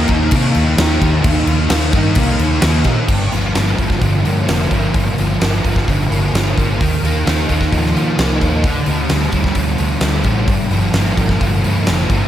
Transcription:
Already playing: distorted electric guitar D#3 A#3
0.08 fingered electric bass D#2, distorted electric guitar D#4, kick, crash
0.12 distorted electric guitar A#3
0.31 fingered electric bass C3, distorted electric guitar D#3 A#3, kick, crash
0.35 distorted electric guitar D#4
0.54 fingered electric bass D#2, crash
0.76 fingered electric bass D#2, distorted electric guitar D#3 A#3 D#4, snare, crash
1.00 fingered electric bass D#2, distorted electric guitar A#3 D#4, kick, crash
1.23 fingered electric bass D#2, distorted electric guitar D#3 A#3 D#4, kick, crash
1.46 fingered electric bass D#2, crash
1.69 fingered electric bass D#2, distorted electric guitar D#3 A#3 D#4, snare, crash
1.93 fingered electric bass G2, distorted electric guitar D#4, kick, crash
1.98 distorted electric guitar A#3
2.15 fingered electric bass C2, distorted electric guitar D#3 A#3, kick, crash
2.20 distorted electric guitar D#4
2.39 fingered electric bass D#2, crash
2.61 fingered electric bass D#2, distorted electric guitar D#3 A#3 D#4, snare, crash
2.84 fingered electric bass A#2, distorted electric guitar D#4, kick, snare, crash
2.89 distorted electric guitar A#3
3.07 fingered electric bass G1, distorted electric guitar G2, kick, crash
3.32 fingered electric bass G1, distorted electric guitar F3, open hi-hat
3.55 fingered electric bass G1, distorted electric guitar A#3, snare, open hi-hat
3.78 fingered electric bass G1, distorted electric guitar F3, kick, open hi-hat
3.90 kick, snare
4.01 fingered electric bass G1, distorted electric guitar D3, kick, open hi-hat
4.24 fingered electric bass G2, distorted electric guitar A#3, open hi-hat
4.48 fingered electric bass F1, distorted electric guitar F3, snare, open hi-hat
4.71 fingered electric bass G1, distorted electric guitar A#3, kick, open hi-hat
4.94 fingered electric bass G1, distorted electric guitar G2, kick, open hi-hat
5.18 fingered electric bass G1, distorted electric guitar F3, open hi-hat
5.41 fingered electric bass G1, distorted electric guitar A#3, snare, open hi-hat
5.64 fingered electric bass G1, distorted electric guitar F3, kick, open hi-hat
5.76 kick, snare
5.88 fingered electric bass G1, distorted electric guitar D3, kick, open hi-hat
6.10 fingered electric bass G1, distorted electric guitar A#3, open hi-hat
6.33 fingered electric bass G1, distorted electric guitar F3, snare, open hi-hat
6.58 fingered electric bass G1, distorted electric guitar A#3, kick, open hi-hat
6.80 fingered electric bass D#2, distorted electric guitar D#3, kick, open hi-hat
7.03 fingered electric bass D#2, distorted electric guitar A#3, open hi-hat
7.26 fingered electric bass D#2, distorted electric guitar D#4, snare, open hi-hat
7.49 fingered electric bass D#2, distorted electric guitar A#3, kick, open hi-hat
7.61 kick, snare
7.72 fingered electric bass D#2, distorted electric guitar F3, kick, open hi-hat
7.86 snare
7.94 fingered electric bass D#3, distorted electric guitar D#4, open hi-hat
8.18 fingered electric bass C2, distorted electric guitar A#3, snare, open hi-hat
8.41 fingered electric bass D#2, distorted electric guitar D#4, kick, open hi-hat
8.64 fingered electric bass D2, distorted electric guitar D3, kick, open hi-hat
8.86 fingered electric bass D2, distorted electric guitar G3, open hi-hat
9.09 fingered electric bass D2, distorted electric guitar A3, snare, open hi-hat
9.32 fingered electric bass D2, distorted electric guitar G3, kick, open hi-hat
9.44 kick, snare
9.55 fingered electric bass D2, distorted electric guitar D3, kick, open hi-hat
9.78 fingered electric bass D2, distorted electric guitar A3, open hi-hat
10.01 fingered electric bass D2, distorted electric guitar G3, snare, open hi-hat
10.24 fingered electric bass A1, distorted electric guitar A3, kick, open hi-hat
10.48 fingered electric bass G1, distorted electric guitar G2, kick, open hi-hat
10.71 fingered electric bass G1, distorted electric guitar F3, open hi-hat
10.94 fingered electric bass G1, distorted electric guitar A#3, snare, open hi-hat
11.17 fingered electric bass G1, distorted electric guitar F3, kick, open hi-hat
11.29 kick, snare
11.40 fingered electric bass G1, distorted electric guitar D3, kick, open hi-hat
11.64 fingered electric bass G2, distorted electric guitar A#3, open hi-hat
11.87 fingered electric bass F1, distorted electric guitar F3, snare, open hi-hat
12.10 fingered electric bass G1, distorted electric guitar A#3, kick, open hi-hat

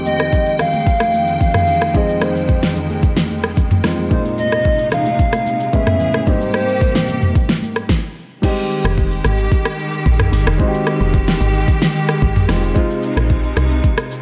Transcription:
Already playing: grand piano F2 G#3 C4 D#4 G4, string section F2 D#3 G#3 G5
0.05 soft synth lead D#5, high conga, shaker
0.19 cross-stick, shaker
0.32 kick, shaker
0.46 shaker
0.59 soft synth lead F5, cross-stick, low conga, shaker
0.73 high conga, shaker
0.86 kick, shaker
1.00 cross-stick, high conga, shaker
1.14 high conga, shaker
1.27 shaker
1.40 soft synth lead F5, kick, low conga, shaker
1.54 cross-stick, mid tom, high conga, shaker
1.67 low conga, shaker
1.81 cross-stick, high conga, shaker
1.93 grand piano F2 G#3 C4 D#4 G#4, soft synth lead D#5, kick, shaker
2.09 shaker
2.22 soft synth lead C5, cross-stick, high conga, shaker
2.35 shaker
2.49 kick, shaker
2.62 snare, shaker
2.76 low conga, shaker
2.89 high conga, shaker
3.03 kick, shaker
3.17 snare, high conga, shaker
3.30 high conga, shaker
3.44 cross-stick, shaker
3.56 kick, low conga, shaker
3.71 mid tom, high conga, shaker
3.83 grand piano F2 G#3 C4 D#4 F4, cross-stick, snare, low conga, shaker
3.97 high conga, shaker
4.09 grand piano A#2 G#3 C4 D#4 F4, string section C3 D#4, soft synth lead C5, kick, shaker
4.25 shaker
4.38 soft synth lead D#5, high conga, shaker
4.52 cross-stick, shaker
4.65 kick, shaker
4.78 shaker
4.92 soft synth lead F5, cross-stick, low conga, shaker
5.06 high conga, shaker
5.19 kick, shaker
5.33 cross-stick, high conga, shaker
5.46 high conga, shaker
5.60 shaker
5.73 grand piano A2 G#3 B3 C#4 E4, string section C#3 B3 G#4, soft synth lead E5, kick, low conga, shaker
5.87 cross-stick, mid tom, high conga, shaker
6.00 low conga, shaker
6.14 cross-stick, high conga, shaker
6.26 grand piano G#2 G3 A#3 C4 D#4, string section C3 A#3 G4, soft synth lead C5, kick, shaker
6.41 shaker
6.54 soft synth lead C5, cross-stick, high conga, shaker
6.68 shaker
6.81 kick, shaker
6.95 snare, high conga, shaker
7.08 low conga, shaker
7.22 mid tom, high conga, shaker
7.35 kick, shaker
7.49 snare, high conga, shaker
7.62 high conga, shaker
7.76 cross-stick, shaker
7.89 kick, snare
8.42 string section D#3 G#3 G4, grand piano G3 C4 D#4 G4, kick, crash, shaker
8.48 grand piano G#3
8.58 shaker
8.71 shaker
8.84 log drum bass F1, cross-stick, shaker
8.98 kick, shaker
9.11 shaker
9.24 log drum bass G#1, cross-stick, shaker
9.38 shaker
9.52 kick, shaker
9.65 cross-stick, shaker
9.79 shaker
9.93 shaker
10.06 log drum bass A#1, kick, shaker
10.20 cross-stick, mid tom, shaker
10.32 log drum bass G#1, open hi-hat, shaker
10.46 log drum bass F1, cross-stick, shaker
10.58 grand piano G#3 C4 D#4 F#4, string section G4, kick, shaker
10.68 grand piano G4
10.74 shaker
10.87 cross-stick, shaker
11.01 log drum bass F1, shaker
11.14 kick, shaker
11.27 snare, shaker
11.41 log drum bass G#1, shaker
11.54 shaker
11.68 kick, shaker
11.82 snare, shaker
11.96 shaker
12.09 cross-stick, shaker
12.22 log drum bass G#1, kick, shaker
12.36 mid tom, shaker
12.48 log drum bass F1, grand piano G#3 C4 D#4 F4, cross-stick, snare, open hi-hat, shaker
12.62 shaker
12.74 string section C3 D#4, grand piano G#3 C4 D#4 F4, kick, shaker
12.90 shaker
13.03 shaker
13.17 log drum bass A#1, cross-stick, shaker
13.30 kick, shaker
13.43 shaker
13.57 log drum bass C2, cross-stick, shaker
13.70 shaker
13.84 kick, shaker
13.98 cross-stick, shaker
14.11 shaker

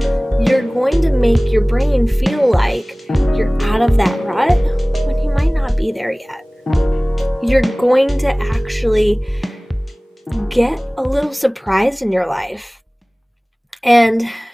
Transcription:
Already playing: sub bass D#1, felt piano D#3 A#3 C#4 F#4 F5
0.01 kalimba C#5, closed hi-hat
0.31 sub bass F1, kalimba C#5
0.42 kalimba B4
0.47 kalimba A#4, snare, closed hi-hat
0.92 sub bass F#1, kalimba F#4, closed hi-hat
1.14 kalimba A#4
1.21 kalimba G#4
1.35 kalimba A#4, kick, closed hi-hat
1.80 closed hi-hat
2.10 sub bass D#1
2.26 snare, closed hi-hat
2.53 kick
2.70 open hi-hat
2.99 closed hi-hat
3.09 felt piano D#3 A#3
3.15 sub bass D#1, felt piano C#4 F#4, kalimba F#4, kick, closed hi-hat
3.21 felt piano C#5
3.28 felt piano D#5
3.60 kalimba G#4, closed hi-hat
3.88 sub bass F1, kalimba A#4, kick
4.05 kalimba C#5, snare, closed hi-hat
4.33 kalimba B4
4.49 sub bass D#1, kalimba A#4, kick, snare, closed hi-hat
4.79 closed hi-hat
4.94 kalimba D#5, closed hi-hat
5.38 kick, closed hi-hat
5.68 sub bass D#1, closed hi-hat
6.66 felt piano D#3 D#4
6.72 sub bass D#1, felt piano F4 F#4, kick, closed hi-hat
6.76 kalimba A#4, felt piano C#5
7.18 kalimba C#5, closed hi-hat
7.48 sub bass F1, kalimba C#5
7.64 kalimba A#4, snare, closed hi-hat
8.08 sub bass F#1, kalimba F#4, closed hi-hat
8.39 kalimba G#4
8.52 kalimba A#4, kick, closed hi-hat
8.97 closed hi-hat
9.27 sub bass F1
9.43 snare, closed hi-hat
9.70 kick
9.87 closed hi-hat
10.17 closed hi-hat
10.27 felt piano D#3 D#4
10.32 sub bass D#1, felt piano F4, kalimba A#4, kick, closed hi-hat
10.36 felt piano F#4 G#4
10.77 kalimba C#5, closed hi-hat
11.05 sub bass F1, kalimba C#5, kick
11.18 kalimba A#4 B4
11.22 snare, closed hi-hat
11.66 sub bass D#1, kick, closed hi-hat
12.11 kalimba D#5, closed hi-hat
12.38 kick
12.55 kick, closed hi-hat
12.85 sub bass D#1
13.01 sub bass F#1, snare, closed hi-hat
13.45 sub bass D1, closed hi-hat
13.75 closed hi-hat

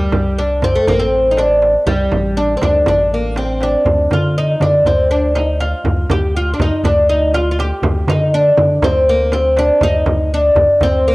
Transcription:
Already playing: analog synth bass D2, oud G3
0.12 analog synth bass C2, frame drum, darbuka dum
0.39 oud D4
0.62 oud C4, frame drum, darbuka dum
0.75 oud A3
0.87 analog synth bass A1, oud A#3, frame drum, darbuka dum
0.99 oud C4
1.13 darbuka ka
1.31 oud D#4
1.37 oud D4, darbuka tek, frame drum
1.62 darbuka tek, frame drum
1.86 analog synth bass C2, oud G3, darbuka dum, frame drum
2.11 analog synth bass A1, darbuka dum, frame drum
2.36 oud D4, darbuka ka
2.57 oud C4
2.61 analog synth bass D2, oud D4, frame drum, darbuka dum
2.74 darbuka ka
2.86 analog synth bass A1, oud D4, frame drum, darbuka dum
3.12 oud A#3, darbuka ka
3.23 darbuka ka
3.36 oud C4, darbuka tek, frame drum
3.61 oud D4, darbuka tek, frame drum
3.85 analog synth bass D2, darbuka dum, frame drum
4.11 analog synth bass D3, oud F4, darbuka dum, frame drum
4.36 oud D#4, darbuka ka
4.60 analog synth bass D3, oud D4, darbuka dum, frame drum
4.85 analog synth bass D2, oud C4, darbuka dum, frame drum
5.11 oud D4, darbuka ka
5.35 oud D#4, darbuka tek, frame drum
5.60 oud F4, darbuka tek, frame drum
5.84 analog synth bass D2, frame drum, darbuka dum
6.09 analog synth bass D2, oud G4, darbuka dum, frame drum
6.35 oud F4, darbuka ka
6.54 oud D4
6.59 analog synth bass D2, oud D#4, darbuka dum, frame drum
6.83 analog synth bass D2, oud D4, darbuka dum, frame drum
7.09 oud D#4
7.34 oud F4, darbuka tek, frame drum
7.51 oud F4
7.59 oud G4, darbuka tek, frame drum
7.82 analog synth bass D2, darbuka dum, frame drum
8.07 analog synth bass D3, oud D#4, darbuka dum, frame drum
8.34 oud D4
8.57 analog synth bass D3, frame drum, darbuka dum
8.82 analog synth bass D2, oud C4, darbuka dum, frame drum
9.07 oud A#3, darbuka ka
9.32 oud C4, darbuka tek, frame drum
9.57 oud D4, darbuka tek, frame drum
9.81 analog synth bass D2, oud D#4, darbuka dum, frame drum
10.06 analog synth bass D2, frame drum, darbuka dum
10.31 oud D4, darbuka ka
10.55 analog synth bass D2, darbuka dum, frame drum
10.68 darbuka ka
10.80 analog synth bass D2, oud C4, darbuka dum, frame drum
11.08 oud A#3

